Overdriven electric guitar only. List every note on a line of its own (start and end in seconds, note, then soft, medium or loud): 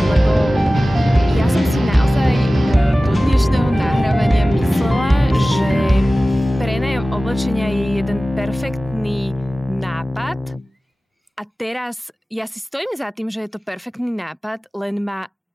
0.00 0.15 D3 medium
0.00 0.15 A3 medium
0.00 0.14 D4 medium
0.00 0.14 F4 medium
0.15 0.95 G2 medium
0.15 0.95 D3 medium
0.15 0.74 G3 medium
0.15 0.75 A#3 medium
0.15 0.76 D4 medium
0.15 0.76 G4 medium
0.75 0.95 G3 medium
0.75 0.95 A#3 medium
0.75 0.94 D4 medium
0.75 0.93 G4 medium
0.95 1.14 G3 medium
0.95 1.14 A#3 medium
0.95 1.14 D4 medium
0.95 1.13 G4 medium
1.16 1.52 F2 medium
1.16 1.52 C3 medium
1.16 1.34 F3 loud
1.16 1.34 G#3 medium
1.16 1.33 C4 loud
1.34 1.53 F3 medium
1.34 1.53 G#3 medium
1.34 1.54 C4 medium
1.53 1.92 F2 medium
1.53 1.91 C3 medium
1.53 1.75 F3 medium
1.53 1.74 G#3 medium
1.53 1.73 C4 medium
1.73 1.92 F3 medium
1.73 1.93 G#3 medium
1.73 1.93 C4 medium
1.73 1.92 G#4 medium
1.92 2.52 C3 medium
1.92 2.32 D#3 medium
1.92 2.32 G3 medium
1.92 2.33 C4 medium
1.92 2.34 G4 medium
2.33 2.71 D#3 medium
2.33 2.54 G3 medium
2.33 2.53 C4 medium
2.33 2.52 G4 medium
2.53 2.73 G3 medium
2.53 2.72 C4 medium
2.53 2.72 G4 medium